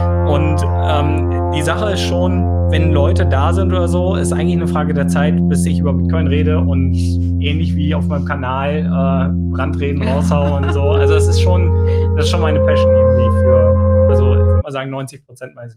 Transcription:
Already playing: synth drone F2 F3
10.39 synth drone F2 G#3, soft synth lead G#4
11.32 soft synth lead A#4
12.27 soft synth lead C5
14.09 soft synth lead G#4

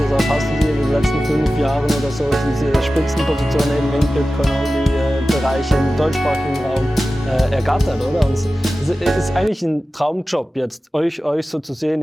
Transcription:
Already playing: upright piano C#3 A3 C#4 F#4 C#5, string section C#3 A3 F#4, lead electric guitar F#4 F#5
0.00 fingered electric bass G#1
0.19 lead electric guitar E4 E5, snare, ride, tambourine
0.61 fingered electric bass A1, kick, ride, tambourine
0.83 tambourine
1.03 lead electric guitar F#4 F#5, kick, ride, tambourine
1.25 tambourine
1.46 fingered electric bass A1, kick, ride
1.68 tambourine
1.89 snare, ride, tambourine
2.10 tambourine
2.31 fingered electric bass A1, upright piano A3 C#4 F#4 C#5, snare, ride, tambourine
2.74 fingered electric bass C#2, upright piano G#2 G#3 C#4 E4 B4, string section C#3 G#3 E4, kick, ride, tambourine
2.81 upright piano C#5
2.96 ride
3.17 lead electric guitar C#4 C#5, ride, tambourine
3.38 fingered electric bass B1, ride
3.59 snare, ride, tambourine
4.01 fingered electric bass C#2, kick, ride, tambourine
4.43 lead electric guitar E4 E5, kick, ride, tambourine
4.65 tambourine
4.86 fingered electric bass C#2, kick, ride
5.29 lead electric guitar F#4 F#5, snare, ride, tambourine
5.50 tambourine
5.71 fingered electric bass F#1, upright piano C#3 A3 C#4 F#4 C#5, string section A3 F#4, kick, ride, tambourine
6.13 lead electric guitar F#4 F#5, ride, tambourine
6.34 ride
6.54 ride, tambourine
6.76 fingered electric bass A1, ride
6.97 snare, ride, tambourine
7.39 fingered electric bass F#1, string section G#4, kick, ride, tambourine
7.60 tambourine
7.79 kick, ride, tambourine
8.01 tambourine
8.22 fingered electric bass F#1, kick, ride
8.43 tambourine
8.64 snare, ride, tambourine
9.06 fingered electric bass F#1, upright piano A3 C#4 F#4 C#5, snare, ride, tambourine

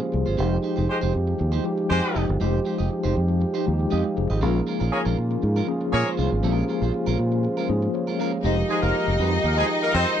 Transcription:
Already playing: french horn section C#3 G#3 F4 C5, tine electric piano F3 A#3 C#4 G4 G#4
0.01 muted clean electric guitar stroke
0.12 fingered electric bass C2, muted clean electric guitar stroke
0.26 fingered electric bass G1, clean electric guitar G#3 C#4 F4 C5
0.37 fingered electric bass F1, tine electric piano F3 G#3 D#4 G4, french horn section F3 D#4 G4, clean electric guitar G#3 D#4 G4 C5
0.63 clean electric guitar G#3 D#4 G4 C5
0.76 fingered electric bass F1, clean electric guitar G#3 D#4 G4 C5
0.88 horn section G#3 G4 C5, muted clean electric guitar stroke
1.01 fingered electric bass F1, clean electric guitar G#3 D#4 G4 C5
1.14 fingered electric bass F2, muted clean electric guitar stroke
1.27 muted clean electric guitar stroke
1.39 fingered electric bass D#2, muted clean electric guitar stroke
1.52 clean electric guitar G#3 D#4 G4 C5
1.64 tine electric piano F3 G#3 D#4 G4, muted clean electric guitar stroke
1.78 muted clean electric guitar stroke
1.90 fingered electric bass F2, horn section G#3 G4 C5, muted clean electric guitar stroke
2.03 clean electric guitar G#3 D#4 G4 D#5
2.14 fingered electric bass F1, clean electric guitar G#3 D#4 G4 D#5
2.28 fingered electric bass G1, muted clean electric guitar stroke
2.39 fingered electric bass F1, tine electric piano F3 G#3 D#4 G4, clean electric guitar G#3 D#4 G4 C5, french horn section G4
2.65 clean electric guitar G#3 D#4 G4 C5
2.78 fingered electric bass F1, clean electric guitar G#3 D#4 G4 D#5
2.90 muted clean electric guitar stroke
3.04 fingered electric bass F1, clean electric guitar G#3 D#4 G4 C5
3.15 fingered electric bass F2, muted clean electric guitar stroke
3.29 muted clean electric guitar stroke
3.41 muted clean electric guitar stroke
3.54 clean electric guitar G#3 D#4 G4 C5
3.66 fingered electric bass D#2, tine electric piano F3 G#3 D#4 F4
3.73 tine electric piano G4
3.79 muted clean electric guitar stroke
3.90 fingered electric bass F2, clean electric guitar G#3 D#4 G4 D#5, tine electric piano C5 F5
4.04 muted clean electric guitar stroke
4.17 fingered electric bass F1, tine electric piano D#4 G#4, muted clean electric guitar stroke
4.30 fingered electric bass G#1, clean electric guitar G#3 D#4 G4 D#5
4.41 fingered electric bass A#1, french horn section C#3 G#3 A#3 F4, tine electric piano F3 A#3 C#4 G#4, clean electric guitar G#3 C#4 F4 A#4
4.67 clean electric guitar G#3 C#4 F4 A#4
4.80 fingered electric bass A#1, clean electric guitar G#3 C#4 F4 A#4
4.92 horn section A#3 G#4 C#5, muted clean electric guitar stroke
5.05 fingered electric bass A#1, clean electric guitar G#3 C#4 F4 A#4
5.18 fingered electric bass A#2, muted clean electric guitar stroke
5.31 muted clean electric guitar stroke
5.42 fingered electric bass G#2, muted clean electric guitar stroke
5.56 clean electric guitar G#3 C#4 F4 A#4
5.67 tine electric piano F3 A#3 C#4 G#4, muted clean electric guitar stroke
5.81 muted clean electric guitar stroke
5.93 fingered electric bass A#2, horn section A#3 G#4 C#5, muted clean electric guitar stroke
6.06 clean electric guitar G#3 C#4 F4 C5
6.17 fingered electric bass C2, clean electric guitar G#3 C#4 F4 C5
6.31 fingered electric bass G#1, muted clean electric guitar stroke
6.42 fingered electric bass A#1, tine electric piano F3 A#3 C#4 G4, clean electric guitar G#3 C#4 F4 A#4, french horn section C5
6.50 tine electric piano G#4
6.68 clean electric guitar G#3 C#4 F4 A#4
6.82 fingered electric bass A#1, clean electric guitar G#3 C#4 F4 C5
6.93 muted clean electric guitar stroke
7.06 fingered electric bass A#1, clean electric guitar G#3 C#4 F4 A#4
7.18 fingered electric bass A#2, muted clean electric guitar stroke
7.32 muted clean electric guitar stroke
7.44 muted clean electric guitar stroke
7.57 clean electric guitar G#3 C#4 F4 A#4
7.68 fingered electric bass G#2, tine electric piano F3 A#3 C#4 G#4, muted clean electric guitar stroke
7.82 muted clean electric guitar stroke
7.94 tine electric piano G#4 C#5, muted clean electric guitar stroke
8.07 clean electric guitar G#3 C#4 F4 A#4
8.19 clean electric guitar G#3 C#4 F4 A#4, tine electric piano C5 F5
8.32 muted clean electric guitar stroke
8.43 fingered electric bass F1, french horn section D#3 G#3 F4 G4, tine electric piano F3 G#3 D#4 G4, clean electric guitar G#3 D#4 G4 C5, string section D#4 D#5
8.58 muted clean electric guitar stroke
8.69 horn section G#3 G#4, clean electric guitar G#3 D#4 G4 C5
8.82 fingered electric bass F1, clean electric guitar G#3 D#4 G4 C5, horn section A#3 A#4
9.07 fingered electric bass F1, muted clean electric guitar stroke
9.19 fingered electric bass F2, clean electric guitar G#3 D#4 G4 C5
9.32 muted clean electric guitar stroke
9.44 fingered electric bass D#2, horn section A#3 A#4, muted clean electric guitar stroke
9.57 horn section G#3 G#4, clean electric guitar G#3 D#4 G4 C5
9.69 clean electric guitar G#3 D#4 G4 D#5
9.82 horn section A#3 A#4, muted clean electric guitar stroke
9.94 fingered electric bass F2, horn section C4 C5
10.08 muted clean electric guitar stroke

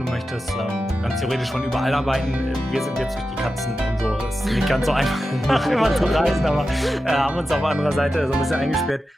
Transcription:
Already playing: upright bass F2, five-string banjo F4 G4
0.07 steel-string acoustic guitar F2, five-string banjo A3, resonator guitar played with a steel bar C5
0.28 five-string banjo G4
0.48 steel-string acoustic guitar G2, upright bass G2, five-string banjo D3, resonator guitar played with a steel bar D5
0.69 five-string banjo G3, resonator guitar played with a steel bar G5
0.89 upright bass E2, steel-string acoustic guitar A2, five-string banjo D4
1.10 five-string banjo G4, resonator guitar played with a steel bar F5
1.30 upright bass D2, steel-string acoustic guitar B2, five-string banjo B3, resonator guitar played with a steel bar E5
1.51 five-string banjo D4, resonator guitar played with a steel bar D5
1.72 upright bass C2, steel-string acoustic guitar C3, five-string banjo E3, resonator guitar played with a steel bar G5
1.93 five-string banjo G3
2.13 steel-string acoustic guitar E3 G3 C4 E4, five-string banjo E4
2.34 five-string banjo G4
2.55 steel-string acoustic guitar E3 G3 C4 E4, five-string banjo C4, resonator guitar played with a steel bar C5
2.75 five-string banjo E4, resonator guitar played with a steel bar D5
2.96 upright bass G1, steel-string acoustic guitar G2, five-string banjo G3, resonator guitar played with a steel bar E5
3.16 five-string banjo C4, resonator guitar played with a steel bar G5
3.37 upright bass B1, steel-string acoustic guitar B3, mandolin C4 E4 C5 G5, five-string banjo E4
3.58 five-string banjo G4, resonator guitar played with a steel bar F5
3.78 upright bass A1, steel-string acoustic guitar A2, five-string banjo G3, mandolin C4 E4 C5 G5, resonator guitar played with a steel bar E5
4.00 five-string banjo G4, resonator guitar played with a steel bar D5
4.19 upright bass G1, steel-string acoustic guitar G2, five-string banjo G3, resonator guitar played with a steel bar B4
4.41 five-string banjo B3
4.60 steel-string acoustic guitar D3 G3 B3 G4, mandolin B3 G4 D5 G5, five-string banjo D4
4.82 five-string banjo G4
5.01 steel-string acoustic guitar D3 G3 B3 G4, five-string banjo G3, mandolin B3 G4 D5 G5, resonator guitar played with a steel bar B4
5.22 five-string banjo G4, resonator guitar played with a steel bar C5
5.43 upright bass D2, five-string banjo D3, steel-string acoustic guitar D3, resonator guitar played with a steel bar D5
5.64 five-string banjo G3, resonator guitar played with a steel bar G5
5.83 upright bass A1, steel-string acoustic guitar D3 G3 B3 G4, mandolin B3 G4 D5 G5, five-string banjo D4
6.06 steel-string acoustic guitar B3 G4, five-string banjo G4, resonator guitar played with a steel bar F5
6.25 upright bass B1, steel-string acoustic guitar D3 G3 B3 G4, mandolin B3 G4 D5 G5, five-string banjo B3, resonator guitar played with a steel bar E5
6.47 five-string banjo D4, resonator guitar played with a steel bar D5
6.67 upright bass C2, steel-string acoustic guitar C3, five-string banjo G3, resonator guitar played with a steel bar E5
7.08 steel-string acoustic guitar A2, mandolin C4 E4 C5 G5, five-string banjo E4
7.28 five-string banjo G4
7.50 steel-string acoustic guitar G2, five-string banjo G3, mandolin C4 E4 C5 G5, resonator guitar played with a steel bar E5
7.71 five-string banjo G4
7.91 upright bass F2, steel-string acoustic guitar F2, five-string banjo F3, resonator guitar played with a steel bar F5
8.12 five-string banjo A3, resonator guitar played with a steel bar A5
8.32 upright bass E2, steel-string acoustic guitar A3 C4 F4, mandolin C4 F4 C5 A5, five-string banjo F4
8.53 five-string banjo G4, resonator guitar played with a steel bar G5
8.73 upright bass F2, steel-string acoustic guitar F3 A3 C4 F4, mandolin C4 F4 C5 A5, five-string banjo C4, resonator guitar played with a steel bar F5

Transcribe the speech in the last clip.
du möchtest. Ähm, du kannst theoretisch von überall arbeiten. Wir sind jetzt durch die Katzen und so. Es ist nicht ganz so einfach, immer zu reisen, aber äh, haben uns auf anderer Seite so ein bisschen eingesperrt.